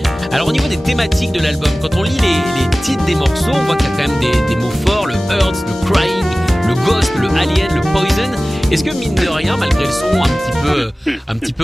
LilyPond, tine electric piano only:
\new Staff \with { instrumentName = "Tine electric piano" } { \time 4/4 \key ees \lydian \tempo 4 = 112 << { r4. g''8 ees''4 d''8 c''8 | r1 | r4 r16 <d'' f''>16 <bes' d''>16 <g' bes'>8 r4. r16 | r1 |
r1 | } \\ { <f bes ees' g' d''>1 | <f a c' ees' g'>4. <f bes d' ees' g'>2 <g bes d' f' a'>8~ | <g bes d' f' a'>2 <ges bes ees' f' bes'>2 | <g c' ees' f' a'>4. <f g d' ees' f' bes'>2 <g bes d' f' a'>8~ |
<g bes d' f' a'>2 <ges bes ees' f' a' bes'>2 | } >> }